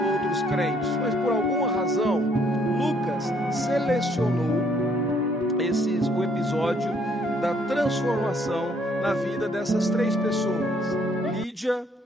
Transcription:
Already playing: D3 A3 D4 F#4 G#5
0.21 F#4
0.47 F#5
0.51 D3
0.78 F5
0.82 D4
1.13 F#4
1.39 F#5
1.44 D4
1.75 F#4
2.05 A3
2.32 C#3 F3 G#3 G#5
2.36 C#3 C#4
2.66 F4
3.25 F#5
3.55 C#4 F5
3.86 F3 F#5
4.17 B2 D3 B3 D5
4.50 D4
4.79 F#4
5.09 D4
5.41 F#4
5.72 A3
6.00 C#3 G#3 C#4 F4 F5
6.63 G#4
6.93 C#4 G#5
7.24 F4 F5
7.84 C#3 C#4 C#5
8.16 G#4 B4
8.46 C#4
8.78 C#5
9.07 F4
9.37 C#4
9.68 C#3 F#3 A3 A4 D5
10.30 A4
10.61 C#4 C#5
10.91 F#4
11.23 F5

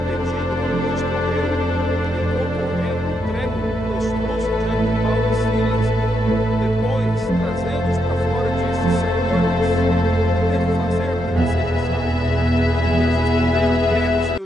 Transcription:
Already playing: F1 F2 D4 A4 C5 D5
0.19 F2
0.70 F2
1.20 F3
1.72 F2
2.22 F2
2.73 F2
3.23 A1 A2 A3 A4 B4 E5
3.75 A2
4.26 A2
4.77 A2
5.28 A3
5.79 A2
6.29 A2
6.80 A2
7.29 F1 F2 A3 A4 C5 F5
7.81 F2
8.31 F2
8.82 F2
9.33 F3
9.84 F2
10.35 F2
10.86 F2
11.36 E1 E2 B3 G#4 B4 E5
11.89 E2
12.39 E2
12.90 E2
13.41 E3
13.93 E2

